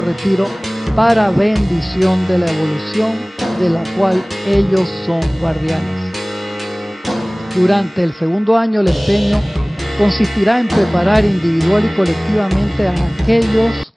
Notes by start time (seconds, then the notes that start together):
Already playing: B2
0.18 ride
0.44 snare
0.63 A2, ride
0.87 kick
1.10 ride
1.56 B1, kick, ride
2.02 F#2, ride
2.47 G#2, ride
2.93 ride
3.38 A2, snare, ride
3.85 ride
4.10 snare
4.30 G#2, ride
4.53 kick
4.76 ride
5.22 B1, kick, ride
5.67 F#2, ride
6.13 G#2, ride
6.59 ride
7.04 A2, snare, ride
7.51 ride
8.87 C#2, kick, crash
9.33 kick, ride
9.56 kick
9.78 C#2, ride
10.24 ride
10.69 E2, snare, ride
11.15 kick, ride
11.60 E2, ride
12.05 E2, ride
12.51 C#2, kick, ride
12.96 kick, ride
13.19 kick, snare
13.41 C#2, ride